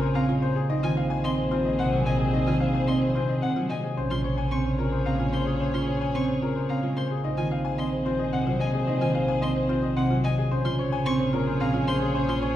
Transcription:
Already playing: A#1 A#2 C#3 G#3 A#3 C#4 G#4 C#5
0.02 C5
0.15 C4 F5 A#5
0.29 G#3 F4
0.42 A#3 C5
0.55 G#4
0.69 A#1 C4 D#4 G#4 C5 D#5
0.83 D#3 F4 G#5
0.97 C5 F5
1.10 G#5
1.24 C4 D#5 C6
1.38 C5
1.51 C4 F4 C5
1.65 D#5
1.79 C3 C4 F#5
1.93 F#3 F4
2.06 G#3 D#5 G#5
2.20 G#4
2.33 C4 D#4 D#5
2.47 D#3 F4 G#5
2.60 C5 F5
2.74 G#5
2.88 C4 D#5 C6
3.02 C5
3.15 C4 F4 C5
3.29 D#5
3.42 C3 C4 F#5
3.56 F#3 F4
3.70 G#3 D#5 G#5
3.84 G#4
3.97 A#1 C#4 G#4 C5 C#5
4.11 C#3 F4 C6
4.24 C5 C#5
4.38 G#5
4.51 C4 C5 C#6
4.65 C5
4.79 F4 A#4
4.92 C5
5.06 A#2 C4 F5 A#5
5.20 G#3 F4
5.32 A#3 C5 C6
5.46 G#4
5.60 C#4 C5
5.74 C#3 F4 C6
5.88 C5 C#5
6.01 G#5
6.15 C4 C5 C#6
6.29 C5
6.42 F4 A#4
6.56 C5
6.69 C4 F5 A#5
6.83 G#3 F4
6.97 A#3 C5 C6
7.11 G#4
7.24 A#1 C4 D#4 G#4 C5 D#5
7.37 D#3 F4 G#5
7.51 C5 F5
7.65 G#5
7.78 C4 D#5 C6
7.92 C5
8.06 C4 F4 C5
8.19 D#5
8.33 C3 C4 F#5
8.46 F#3 F4
8.60 G#3 D#5 G#5
8.74 G#4
8.87 C4 D#4 D#5
9.01 D#3 F4 G#5
9.15 C5 F5
9.28 G#5
9.42 C4 D#5 C6
9.56 C5
9.69 C4 F4 C5
9.83 D#5
9.97 C3 C4 F#5
10.10 F#3 F4
10.24 G#3 D#5 G#5
10.38 G#4
10.51 A#1 C#4 G#4 C5 C#5
10.65 C#3 F4 C6
10.79 C5 C#5
10.92 G#5
11.06 C4 C5 C#6
11.20 C5
11.33 F4 A#4
11.47 C5
11.60 A#2 C4 F5 A#5
11.74 G#3 F4
11.88 A#3 C5 C6
12.02 G#4
12.15 C#4 C5
12.28 C#3 F4 C6
12.42 C5 C#5

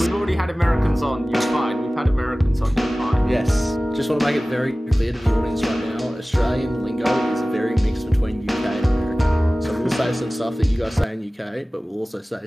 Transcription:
Already playing: A#3 D#4 G#4 A#4
0.27 D#2
0.62 G#1 B3 D#4 F#4 A#4, kick
1.33 B3 D#4 F#4 A#4, snare
2.05 kick
2.41 F#1, kick
2.76 B3 D#4 F#4 A#4, snare
2.99 snare
3.13 G#1 B3 D#4 F#4 A#4, kick
3.48 A#3 D#4 G#4 A#4, kick, closed hi-hat
4.20 snare, closed hi-hat
4.91 kick, closed hi-hat
5.14 snare
5.26 A#3 D#4 G#4 A#4, kick
5.63 snare, closed hi-hat
5.99 closed hi-hat
6.34 B3 D#4 F#4 A#4, kick, closed hi-hat
7.04 B3 D#4 F#4 A#4, snare, closed hi-hat
7.77 kick, closed hi-hat
8.12 kick
8.48 B3 D#4 F#4 A#4, snare, closed hi-hat
8.71 snare
8.84 B3 D#4 F#4 A#4, kick, closed hi-hat
9.19 D#2 A#3 D#4 G#4 A#4, kick, closed hi-hat
9.91 snare, closed hi-hat
10.62 kick, closed hi-hat
10.85 snare
10.97 C#2 A#3 D#4 G#4 A#4, kick

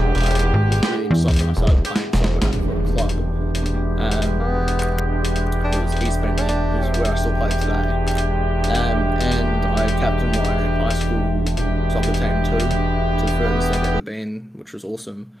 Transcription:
Already playing: G#3 B3 D4 G4 G#4 E5 F#5
0.00 E1
0.15 E1, closed hi-hat
0.18 closed hi-hat
0.21 closed hi-hat
0.23 closed hi-hat
0.26 closed hi-hat
0.31 closed hi-hat
0.35 closed hi-hat
0.39 closed hi-hat
0.54 G#1
0.72 closed hi-hat
0.82 G#3 B3 D4 G4, snare, closed hi-hat
1.11 E2
1.28 kick, snare, closed hi-hat
1.31 closed hi-hat
1.34 closed hi-hat
1.36 closed hi-hat
1.39 closed hi-hat
1.57 E1
1.67 kick, snare
1.85 G#3 B3 D4 G4, closed hi-hat
1.96 snare, closed hi-hat
2.13 E1, snare
2.24 snare
2.42 G#1, snare, closed hi-hat
2.51 E1 G#3 B3 D4 G4, closed hi-hat, impact
2.71 G#3 E5
2.98 closed hi-hat
3.09 closed hi-hat
3.31 G5
3.55 closed hi-hat
3.66 closed hi-hat
4.11 closed hi-hat
4.22 closed hi-hat
4.39 B3
4.68 closed hi-hat
4.79 closed hi-hat
5.25 closed hi-hat
5.36 closed hi-hat
5.64 D4
5.73 closed hi-hat
5.92 closed hi-hat
5.97 closed hi-hat
6.01 closed hi-hat
6.05 closed hi-hat
6.38 D4, closed hi-hat
6.49 D4, closed hi-hat
6.94 closed hi-hat
7.05 G#3 B3 D4 G4, closed hi-hat
7.51 closed hi-hat
7.61 closed hi-hat
8.08 closed hi-hat
8.18 closed hi-hat
8.64 closed hi-hat
8.75 closed hi-hat
9.21 closed hi-hat
9.32 closed hi-hat
9.77 closed hi-hat
9.88 closed hi-hat
10.34 closed hi-hat
10.45 closed hi-hat
10.90 closed hi-hat
11.01 closed hi-hat
11.47 closed hi-hat
11.57 E1 G#3 B3 D4 G4, closed hi-hat
12.03 closed hi-hat
12.14 closed hi-hat
12.37 B5
12.60 closed hi-hat
12.71 closed hi-hat
13.27 closed hi-hat
13.45 B3
13.73 closed hi-hat
13.84 closed hi-hat

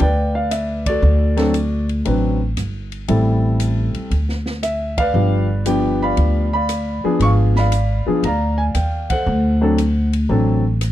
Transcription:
Already playing: F5
0.00 D2 B4 D5 G5, ride
0.35 F5
0.51 E5, cross-stick, hi-hat pedal, ride
0.86 F#4 A4 D5, kick, ride
1.02 D2
1.37 F#3 C4 D4 A4, snare, ride
1.54 hi-hat pedal, ride
1.89 ride
2.05 A1 F#3 C4 D4 B4, ride
2.57 G1, cross-stick, hi-hat pedal, ride
2.92 ride
3.08 A1 G3 C4 E4 A4, ride
3.60 hi-hat pedal, ride
3.94 muted upright bass stroke, ride
4.11 D2, ride
4.29 snare
4.46 snare
4.63 E5, cross-stick, hi-hat pedal, ride
4.98 B4 D5 F5, kick, ride
5.14 G1 F3 B3 D4 G4
5.66 F3 B3 D4 G4 G5, hi-hat pedal, ride
6.02 D5 F5 B5
6.17 D2, ride
6.53 D5 F5 B5
6.69 cross-stick, hi-hat pedal, ride
7.04 F3 B3 D4 G#4, muted upright bass stroke
7.19 G#1 C#6, ride
7.24 F5
7.56 D5 F5 B5, snare
7.72 hi-hat pedal, ride
8.06 F3 B3 D4 G#4, muted upright bass stroke
8.23 D2 F5 A#5, ride
8.27 D5
8.58 G#5
8.74 D#2 G5, cross-stick, hi-hat pedal, ride
9.10 A4 C5 F#5, kick, ride
9.26 D2
9.61 F#3 C4 D4 A4
9.78 hi-hat pedal, ride
10.13 ride
10.29 A1 F#3 C4 D4 A4
10.81 cross-stick, hi-hat pedal, ride

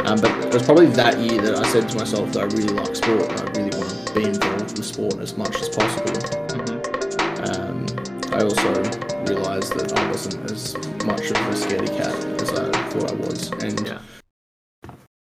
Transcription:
Already playing: C2 E3 C4 G4
0.07 A#4, kick, closed hi-hat
0.17 shaker
0.25 snare, closed hi-hat
0.42 D5, closed hi-hat
0.52 snare, shaker
0.60 A#4, closed hi-hat
0.63 closed hi-hat
0.65 kick, closed hi-hat
0.69 cross-stick
0.77 A#1 D5, kick, closed hi-hat
0.94 G4, kick, closed hi-hat
1.04 cross-stick
1.12 closed hi-hat
1.29 cross-stick, closed hi-hat
1.39 cross-stick
1.46 G4, closed hi-hat
1.56 shaker
1.63 G4, snare, closed hi-hat
1.81 D2, closed hi-hat
1.91 shaker
1.99 closed hi-hat
2.16 closed hi-hat
2.33 kick, closed hi-hat
2.43 cross-stick
2.50 closed hi-hat
2.56 closed hi-hat, shaker
2.62 closed hi-hat
2.68 cross-stick, closed hi-hat
2.78 cross-stick
2.85 A#4, kick, closed hi-hat
2.95 shaker
3.03 snare, closed hi-hat
3.20 D5, closed hi-hat
3.23 closed hi-hat
3.26 snare, closed hi-hat
3.37 A#4, closed hi-hat
3.47 kick, cross-stick
3.54 C2 D5, kick, closed hi-hat
3.64 C2
3.72 A#1 D3 A#3 F4 G4, kick, closed hi-hat, crash
3.82 cross-stick
3.89 closed hi-hat
4.07 cross-stick, closed hi-hat
4.17 cross-stick
4.24 G4, closed hi-hat
4.34 shaker
4.41 G4, snare, closed hi-hat
4.59 A#1, closed hi-hat
4.69 shaker
4.76 closed hi-hat
4.93 closed hi-hat
5.03 D2
5.11 A#1, kick, closed hi-hat
5.28 closed hi-hat
5.45 cross-stick, closed hi-hat
5.55 cross-stick
5.62 A#4, kick, closed hi-hat
5.72 shaker
5.80 snare, closed hi-hat
5.97 D5, closed hi-hat
6.07 snare, shaker
6.14 A#4, closed hi-hat
6.20 kick, cross-stick, closed hi-hat
6.26 closed hi-hat
6.32 G#1 D5, kick, closed hi-hat
6.49 C4 G4, kick, closed hi-hat
6.59 cross-stick
6.67 closed hi-hat
6.84 cross-stick, closed hi-hat
6.94 cross-stick
7.01 G4, closed hi-hat
7.11 shaker
7.19 G4, snare, closed hi-hat
7.36 C2, closed hi-hat
7.46 shaker
7.54 closed hi-hat
7.88 kick, closed hi-hat
7.98 cross-stick
8.05 closed hi-hat
8.23 cross-stick, closed hi-hat
8.32 cross-stick
8.40 A#4, kick, closed hi-hat
8.50 shaker
8.57 C2, snare, closed hi-hat
8.75 D5, closed hi-hat
8.85 snare, shaker
8.92 A#4, closed hi-hat
9.01 kick, cross-stick
9.09 D5, kick, closed hi-hat
9.26 G#1 C3 G#3 D#4 G4, kick, closed hi-hat
9.37 cross-stick
9.44 closed hi-hat
9.62 cross-stick, closed hi-hat
9.71 cross-stick
9.79 G4, closed hi-hat
9.89 shaker
9.96 G4, snare, closed hi-hat
10.13 G#1, closed hi-hat
10.23 shaker
10.31 closed hi-hat
10.48 closed hi-hat
10.58 C2
10.65 G#1, kick, closed hi-hat
10.75 cross-stick
10.83 closed hi-hat
11.00 cross-stick, closed hi-hat
11.10 cross-stick
11.17 A#4, kick, closed hi-hat
11.27 shaker
11.35 snare, closed hi-hat
11.52 G#4, closed hi-hat
11.62 snare, shaker
11.64 snare
11.67 A#4, snare, closed hi-hat
11.79 kick, cross-stick
11.87 D#1 D5, kick, closed hi-hat
12.04 G3 G4, kick, closed hi-hat
12.14 cross-stick
12.21 closed hi-hat
12.39 cross-stick, closed hi-hat
12.48 cross-stick
12.56 G4, closed hi-hat
12.73 G4, snare, closed hi-hat, shaker
12.91 A#1, closed hi-hat
13.00 shaker
13.08 closed hi-hat
13.26 closed hi-hat
13.30 closed hi-hat
13.35 closed hi-hat
13.39 kick, closed hi-hat
13.43 closed hi-hat
13.52 cross-stick
13.60 closed hi-hat
13.70 shaker
13.77 cross-stick, closed hi-hat

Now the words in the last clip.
Um, but it was probably that year that I said to myself that I really like sport and I really want to be involved with sport as much as possible. hmm Um, I also realized that I wasn't as much of a scaredy cat as I thought I was, and Yeah.